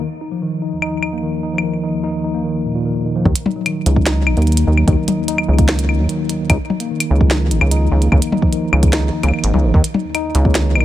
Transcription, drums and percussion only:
0.82 claves medium
1.03 claves medium
1.58 claves medium
3.25 kick loud
3.36 closed hi-hat loud
3.46 high tom medium
3.66 closed hi-hat medium
3.66 claves medium
3.86 closed hi-hat medium
3.96 kick loud
4.06 snare loud
4.06 closed hi-hat medium
4.27 claves medium
4.37 closed hi-hat soft
4.42 closed hi-hat soft
4.47 closed hi-hat soft
4.52 closed hi-hat soft
4.57 closed hi-hat loud
4.77 claves medium
4.88 kick loud
4.88 closed hi-hat medium
5.08 closed hi-hat medium
5.08 high tom medium
5.28 closed hi-hat medium
5.38 claves medium
5.59 kick loud
5.59 closed hi-hat medium
5.69 snare loud
5.79 closed hi-hat medium
5.89 claves medium
6.09 closed hi-hat medium
6.29 closed hi-hat medium
6.50 kick loud
6.50 closed hi-hat loud
6.50 claves medium
6.70 high tom medium
6.80 closed hi-hat medium
7.00 closed hi-hat medium
7.00 claves medium
7.21 kick loud
7.31 snare loud
7.51 closed hi-hat medium
7.61 claves medium
7.71 closed hi-hat loud
8.02 closed hi-hat medium
8.12 kick loud
8.12 claves soft
8.22 closed hi-hat medium
8.32 high tom medium
8.42 kick medium
8.53 closed hi-hat medium
8.73 claves medium
8.83 kick loud
8.83 closed hi-hat medium
8.93 snare loud
8.93 closed hi-hat medium
9.23 closed hi-hat medium
9.23 claves soft
9.28 claves soft
9.34 claves soft
9.39 claves soft
9.44 closed hi-hat medium
9.54 high tom medium
9.74 kick loud
9.84 closed hi-hat medium
9.94 high tom medium
10.15 closed hi-hat medium
10.15 claves soft
10.35 closed hi-hat medium
10.45 kick loud
10.55 snare loud
10.55 closed hi-hat medium
10.75 claves medium
10.80 claves medium

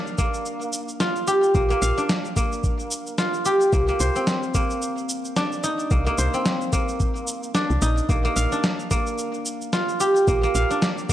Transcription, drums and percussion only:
0.07 cabasa soft
0.18 kick medium
0.18 cabasa medium
0.34 cabasa soft
0.46 cabasa soft
0.61 cabasa soft
0.73 cabasa medium
0.89 cabasa soft
1.00 snare medium
1.00 cabasa soft
1.16 cabasa soft
1.27 cabasa medium
1.43 cabasa soft
1.55 kick loud
1.55 cabasa soft
1.70 cabasa soft
1.82 cabasa medium
1.98 cabasa soft
2.09 snare loud
2.09 cabasa soft
2.25 cabasa soft
2.36 kick loud
2.36 cabasa medium
2.52 cabasa soft
2.64 kick medium
2.64 cabasa soft
2.79 cabasa soft
2.91 cabasa medium
3.07 cabasa soft
3.18 snare medium
3.18 cabasa soft
3.34 cabasa soft
3.45 cabasa medium
3.61 cabasa soft
3.73 kick loud
3.73 cabasa soft
3.88 cabasa soft
4.00 cabasa medium
4.16 cabasa soft
4.27 snare medium
4.27 cabasa soft
4.43 cabasa soft
4.54 kick loud
4.54 cabasa medium
4.70 cabasa soft
4.82 cabasa soft
4.98 cabasa soft
5.09 cabasa medium
5.25 cabasa soft
5.36 snare medium
5.36 cabasa soft
5.52 cabasa soft
5.64 cabasa medium
5.79 cabasa soft
5.91 kick loud
5.91 cabasa soft
6.07 cabasa soft
6.18 cabasa medium
6.34 cabasa soft
6.46 snare medium
6.46 cabasa soft
6.61 cabasa soft
6.73 kick loud
6.73 cabasa medium
6.88 cabasa soft
7.00 kick loud
7.00 cabasa soft
7.16 cabasa soft
7.27 cabasa medium
7.43 cabasa soft
7.55 snare medium
7.55 cabasa soft
7.70 cabasa soft
7.82 cabasa medium
7.98 cabasa soft
8.09 kick loud
8.09 cabasa soft
8.25 cabasa soft
8.36 cabasa medium
8.52 cabasa soft
8.64 snare medium
8.64 cabasa soft
8.79 cabasa soft
8.91 kick medium
8.91 cabasa medium
9.07 cabasa soft
9.18 cabasa soft
9.34 cabasa soft
9.46 cabasa medium
9.61 cabasa soft
9.73 snare medium
9.73 cabasa soft
9.89 cabasa soft
10.00 cabasa medium
10.16 cabasa soft
10.28 kick loud
10.28 cabasa soft
10.44 cabasa soft
10.55 cabasa medium
10.71 cabasa soft
10.82 snare medium
10.82 cabasa soft
10.98 cabasa soft

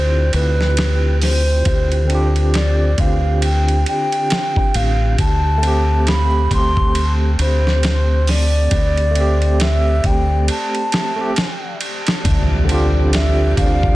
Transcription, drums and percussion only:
0.33 ride medium
0.61 snare soft
0.77 snare loud
0.77 ride medium
1.22 snare soft
1.22 open hi-hat medium
1.65 kick medium
1.65 ride medium
1.92 ride soft
2.10 ride medium
2.36 ride soft
2.54 snare loud
2.54 ride medium
2.98 kick medium
2.98 ride medium
3.42 ride medium
3.68 ride soft
3.86 ride medium
4.12 ride soft
4.30 snare loud
4.30 ride medium
4.56 kick medium
4.74 ride medium
5.18 kick loud
5.18 ride medium
5.63 ride medium
6.07 snare loud
6.07 ride medium
6.51 kick medium
6.51 ride medium
6.77 kick medium
6.95 ride medium
7.39 ride medium
7.67 snare soft
7.83 snare loud
7.83 ride medium
8.27 snare soft
8.27 open hi-hat medium
8.71 kick loud
8.71 ride medium
8.97 ride soft
9.15 ride medium
9.42 ride soft
9.60 snare loud
9.60 ride medium
10.04 kick medium
10.04 ride medium
10.48 ride medium
10.75 ride soft
10.92 snare loud
10.92 ride medium
11.36 snare loud
11.36 ride medium
11.81 ride medium
12.07 snare loud
12.07 ride medium
12.25 kick loud
12.25 ride medium
12.69 ride medium
13.13 snare loud
13.13 ride medium
13.57 kick medium
13.57 ride medium
13.83 kick loud

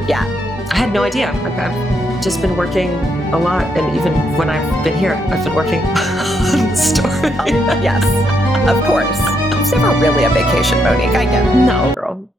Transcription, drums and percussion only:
0.01 snare soft
0.20 concert bass drum medium
0.20 snare medium
0.58 snare soft
0.77 concert bass drum medium
0.77 snare medium
1.14 snare soft
1.33 concert bass drum medium
1.33 snare medium
1.71 snare soft
1.90 concert bass drum medium
1.90 snare medium
2.45 concert bass drum medium
2.45 snare medium
2.65 snare soft
2.84 snare soft
3.02 concert bass drum medium
3.02 snare medium
3.40 snare soft
3.59 concert bass drum medium
3.59 snare medium
3.96 snare soft
4.15 concert bass drum medium
4.15 snare medium
4.52 snare soft
4.71 concert bass drum medium
4.71 snare medium
5.09 snare soft
5.27 concert bass drum medium
5.27 snare medium
5.65 snare soft
5.84 concert bass drum medium
5.84 snare medium
6.21 snare medium
6.40 concert bass drum medium
6.40 snare medium
6.95 concert bass drum medium
6.95 snare medium
7.14 snare medium
7.33 snare soft
7.51 concert bass drum medium
7.51 snare medium
7.51 crash soft
7.89 snare soft
8.07 concert bass drum medium
8.07 snare medium
8.45 snare medium
8.63 concert bass drum medium
8.63 snare medium
9.01 snare medium
9.19 concert bass drum medium
9.19 snare medium
9.56 snare soft
9.75 concert bass drum medium
9.75 snare medium
10.13 snare soft
10.31 concert bass drum medium
10.31 snare medium
10.69 snare medium
10.88 concert bass drum medium
10.88 snare medium
11.44 concert bass drum medium
11.44 snare medium
11.63 snare medium
11.81 snare soft

